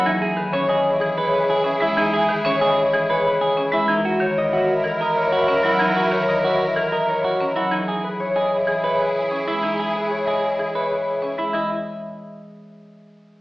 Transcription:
<<
  \new Staff \with { instrumentName = "Harp" } { \time 6/4 \key e \lydian \tempo 4 = 188 << { r1. | r1. | r1. | r1. |
r1. | r1. | dis''8 r1 r4. | } \\ { <dis'' e'' gis''>4 b'8 cis''8 dis''4 gis'8 cis''8 b'4 gis''8 e''8 | gis''4 b'8 cis''8 dis''4 gis'8 cis''8 b'4 gis''8 e''8~ | e''4 cis''8 dis''8 e''4 ais'8 dis''8 cis''4 ais''8 fis''8~ | fis''4 cis''8 dis''8 e''4 ais'8 dis''8 cis''4 ais''8 fis''8 |
r4 b'8 cis''8 dis''4 gis'8 cis''8 b'4 gis''8 e''8~ | e''4 b'8 cis''8 dis''4 gis'8 cis''8 b'4 gis''8 e''8~ | e''1. | } >> }
  \new Staff \with { instrumentName = "Clarinet" } { \time 6/4 \key e \lydian gis'1.~ | gis'1~ gis'4. r8 | ais'1.~ | ais'1~ ais'4. r8 |
gis'1.~ | gis'1~ gis'4. r8 | r1. | }
  \new Staff \with { instrumentName = "Clean electric guitar" } { \time 6/4 \key e \lydian dis'8 gis'8 r8 cis''8 gis'8 r4 b'8 r8 gis'8 r8 e'8 | dis'8 gis'8 r8 cis''8 gis'8 r4 b'8 r8 gis'8 r8 e'8 | dis'8 fis'8 r4 fis'8 r4 ais'8 r8 fis'8 r8 e'8 | dis'8 fis'8 r4 fis'8 r4 ais'8 r8 fis'8 r8 e'8 |
dis'8 gis'8 r4 gis'8 r4 b'8 r4. e'8 | dis'8 gis'8 r4 gis'8 r4 b'8 r4. e'8 | e'8 r1 r4. | }
  \new Staff \with { instrumentName = "String section" } { \time 6/4 \key e \lydian <e' gis'>1.~ | <e' gis'>1~ <e' gis'>4. r8 | <e' ais'>1.~ | <e' ais'>1~ <e' ais'>4. r8 |
<e' gis'>1.~ | <e' gis'>1~ <e' gis'>4. r8 | r1. | }
  \new Staff \with { instrumentName = "Marimba" } { \clef bass \time 6/4 \key e \lydian e8 r8 dis8 cis'8 r4 e8 r4. cis'8 gis8 | e8 r8 dis8 cis'8 r4 e8 r4. cis'8 gis8 | e8 r8 dis8 r4. e8 r4. cis'8 fis8 | e8 r8 dis8 r4. e8 r4. cis'8 fis8 |
e8 r2 r8 e8 r4. cis'8 gis8 | e8 r2 r8 e8 r4. cis'8 gis8 | e8 r1 r4. | }
>>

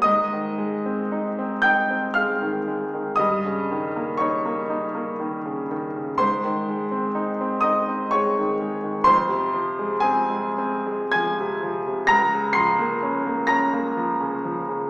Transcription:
<<
  \new Staff \with { instrumentName = "Grand piano" } { \time 3/4 \key aes \major \tempo 4 = 61 <ees'' ees'''>4. <g'' g'''>8 <f'' f'''>4 | <ees'' ees'''>4 <des'' des'''>4. r8 | <c'' c'''>4. <ees'' ees'''>8 <des'' des'''>4 | <c'' c'''>4 <aes' aes''>4 <aes'' aes'''>4 |
<bes'' bes'''>8 <c''' c''''>4 <bes'' bes'''>4. | }
  \new Staff \with { instrumentName = "Grand piano" } { \clef bass \time 3/4 \key aes \major aes,16 ees16 aes16 c'16 ees'16 c'16 ees'16 c'16 aes16 ees16 aes16 ees16 | g,16 des16 ees16 bes16 ees'16 bes16 ees'16 bes16 ees16 des16 ees16 des16 | aes,16 ees16 aes16 c'16 ees'16 c'16 ees'16 c'16 aes16 ees16 aes16 ees16 | f,16 c16 f16 aes16 c'16 aes16 c'16 aes16 f16 c16 f16 c16 |
des,16 des16 f16 bes16 des'16 bes16 des'16 bes16 f16 des16 f16 des16 | }
>>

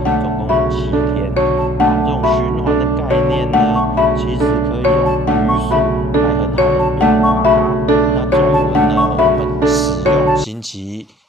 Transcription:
<<
  \new Staff \with { instrumentName = "Flute" } { \time 4/4 \key b \minor \tempo 4 = 138 fis''8 r8 b''8 r2 a''8 | fis''8 r8 b''8 r2 a''8 | fis''8 cis'''8 b''8 r2 a''8 | fis''8 cis'''8 b''8 r2 a''8 |
fis''8 cis'''8 b''8 r2 a''8 | fis''8 cis'''8 b''8 r2 a''8 | }
  \new Staff \with { instrumentName = "Marimba" } { \time 4/4 \key b \minor fis''8 r8 e''8 r8 a'8 r8 cis''8 r8 | fis''8 r8 e''8 r8 a'8 r8 cis''8 r8 | fis''8 r8 e''8 r8 a'8 r8 cis''8 r8 | fis''8 r8 e''8 r8 a'8 r8 cis''8 r8 |
fis''8 r8 e''8 r8 a'8 r8 cis''8 r8 | fis''8 r8 e''8 r8 a'8 r8 cis''8 r8 | }
  \new Staff \with { instrumentName = "Grand piano" } { \time 4/4 \key b \minor d'8 r8 fis'8 r8 d'8 r8 fis'8 r8 | d'8 r8 fis'8 r8 d'8 r8 fis'8 r8 | d'8 r8 fis'8 r8 d'8 r8 fis'8 r8 | d'8 r8 fis'8 r8 d'8 r8 fis'8 r8 |
d'8 r8 fis'8 r8 d'8 r8 fis'8 r8 | d'8 r8 fis'8 r8 d'8 r8 fis'8 r8 | }
  \new Staff \with { instrumentName = "Harp" } { \clef bass \time 4/4 \key b \minor <d a>4 cis2 d4 | a4 cis2 d4 | a4 cis2 d4 | a4 cis2 d4 |
a4 cis2 d4 | a4 cis2 d4 | }
  \new Staff \with { instrumentName = "Double bass" } { \clef bass \time 4/4 \key b \minor b,,1~ | b,,1~ | b,,1~ | b,,1~ |
b,,1~ | b,,1 | }
>>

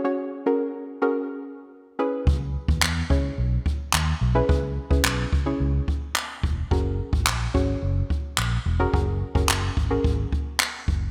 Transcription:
<<
  \new Staff \with { instrumentName = "Synth pluck" } { \time 4/4 \key fis \mixolydian \tempo 4 = 108 <cis' fis' gis' cis''>8 r16 <cis' fis' gis' ais'>8. r16 <cis' fis' gis' ais'>4.~ <cis' fis' gis' ais'>16 <cis' e' gis' b'>8~ | <cis' e' gis' b'>4~ <cis' e' gis' b'>16 r16 <cis' e' gis' cis''>4.~ <cis' e' gis' cis''>16 r8 <cis' e' gis' b'>16 | <cis' e' gis' b'>8 r16 <cis' e' gis' b'>8. r16 <cis' e' gis' cis''>4.~ <cis' e' gis' cis''>16 r8 | <cis' fis' gis' ais'>4~ <cis' fis' gis' ais'>16 r16 <cis' fis' gis' cis''>4.~ <cis' fis' gis' cis''>16 r8 <cis' fis' gis' ais'>16 |
<cis' fis' gis' ais'>8 r16 <cis' fis' gis' ais'>8. r16 <cis' fis' gis' ais'>4.~ <cis' fis' gis' ais'>16 r8 | }
  \new Staff \with { instrumentName = "Fingered electric bass" } { \clef bass \time 4/4 \key fis \mixolydian r1 | cis,8. dis,16 e,8 cis,8 b,,8 r8 dis,8 b,,8 | cis,8. cis,16 b,,8 cis,8 cis,8 r4 e,,8 | fis,,8. gis,,16 ais,,8 gis,,8 fis,,8 r8 ais,,8 e,,8 |
fis,,8. fis,,16 fis,,8 gis,,8 gis,,8 r4 fis,,8 | }
  \new DrumStaff \with { instrumentName = "Drums" } \drummode { \time 4/4 r4 r4 r4 r4 | bd8. bd16 hc8 bd8 r8 bd8 hc4 | bd8. bd16 hc8 bd8 r8 bd8 hc8 bd8 | bd8. bd16 hc8 bd8 r8 bd8 hc4 |
bd8. bd16 hc8 bd8 bd8 bd8 hc8 bd8 | }
>>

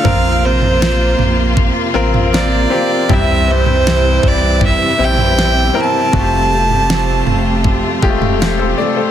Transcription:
<<
  \new Staff \with { instrumentName = "Violin" } { \time 4/4 \key f \major \tempo 4 = 79 f''8 c''4. r4 d''4 | e''8 c''4 d''8 e''8 g''4 a''8~ | a''2~ a''8 r4. | }
  \new Staff \with { instrumentName = "Grand piano" } { \time 4/4 \key f \major << { r1 | g,4. r2 r8 | c4. r4. r16 <a' c''>16 d''16 <a' c''>16 | } \\ { <c' f' bes'>2 r8 <c' f' bes'>4 <c' f' g'>8 | <c' e' g'>2 r8 <c' e' g'>4 <c' e' bes'>8 | <a f' ges' g'>2 r8 <aes a f' g'>4 r8 | } >> }
  \new Staff \with { instrumentName = "Steel-string acoustic guitar" } { \time 4/4 \key f \major <bes c' f' bes'>8 <c' f' bes'>8 <bes c' f' bes'>4. <c' f' bes'>8 <bes c' f' bes'>8 <c' f' bes'>8 | <c g c' e' c''>8 <c' e' c''>8 <g c' e' c''>4. <c' e' c''>8 <g c' e' c''>8 <c' e' c''>8 | <f c' g' a'>8 <c' g' a'>8 <f c' g' a'>4. <c' g' a'>8 <f c' g' a'>8 <c' g' a'>8 | }
  \new Staff \with { instrumentName = "String section" } { \time 4/4 \key f \major << { <f bes f'>1 | <e g e'>1 | <a f'>1 | } \\ { c1~ | c1~ | c1 | } >> }
  \new Staff \with { instrumentName = "Sub bass" } { \clef bass \time 4/4 \key f \major bes,,4. bes,,8. r16 a,,4 r8 | c,4. c,8. r16 bes,,4 r8 | f,,4. f,,8. r16 e,,4 r8 | }
  \new DrumStaff \with { instrumentName = "Drums" } \drummode { \time 4/4 <bd tomfh>8. tomfh16 sn8 tomfh8 <bd tomfh>8. tomfh16 sn4 | <bd tomfh>8. tomfh16 sn8 <bd tomfh>8 <bd tomfh>8. tomfh16 sn4 | <bd tomfh>8. tomfh16 sn8 tomfh8 <bd tomfh>8 bd16 tomfh16 sn4 | }
>>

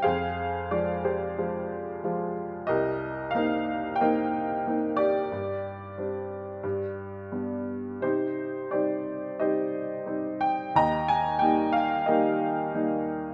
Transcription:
<<
  \new Staff \with { instrumentName = "Upright piano" } { \time 4/4 \key c \minor \tempo 4 = 91 << { f''4 d''8 c''2 r8 | ees''4 f''4 g''4 r8 d''8~ | d''2~ d''8 r4. | c''4 d''4 ees''4. g''8 |
bes''8 aes''8 g''8 f''8 ees''4. r8 | } \\ { <aes' c''>4. <g' aes'>2 r8 | <g' bes'>4 bes'4 <bes' ees''>4. g'8~ | g'2~ g'8 r4. | <ees' g'>4 g'4 <g' c''>2 |
<ees'' g''>2 <g' bes'>2 | } >> }
  \new Staff \with { instrumentName = "Upright piano" } { \time 4/4 \key c \minor f,4 <f aes f'>4 <f aes f'>4 <f aes f'>4 | c,4 <bes c' ees'>4 <bes c' ees'>4 <bes c' ees'>4 | g,4 <g c' d'>4 g,4 <g b d'>4 | c4 <g c' ees'>4 <g c' ees'>4 <g c' ees'>4 |
ees,4 <g bes ees'>4 <g bes ees'>4 <g bes ees'>4 | }
>>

